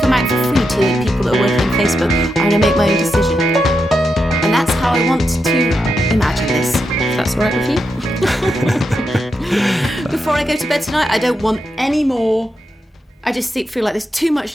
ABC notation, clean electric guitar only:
X:1
M:4/4
L:1/16
Q:"Swing 16ths" 1/4=116
K:E
V:1 name="Clean electric guitar"
z [A,DGd] [A,DGc] z3 [A,DGd] z3 [A,DGc] [A,DGd] z [A,DGc] [DGBd] z | [DGBd] z [DGBf] [DGBd] z2 [DGBd] z3 [DGBd] [DGBd] z4 | z [DGBf] [DGBd] z3 [DGBf] z3 [DGBd] [DGBf] z [DGBd] [DGBd] z | z [A,DGd] [A,DGd] z2 [A,DGc] [A,DGc] z2 [A,DGc] [A,DGc] z3 [A,DGc] z |
z [A,DGc] [A,DGd] z2 [A,DGc] [A,DGd] z4 z [A,DGc] z2 [DGBd] | z [DGBf] [DGBf] z2 [DGBd] [DGBd] z2 [DGBd] [DGBd] z3 [DGBd] z | z [DGBd] [DGBf] z2 [DGBd] [DGBf] z4 z [DGBd] z2 [DGBd] |]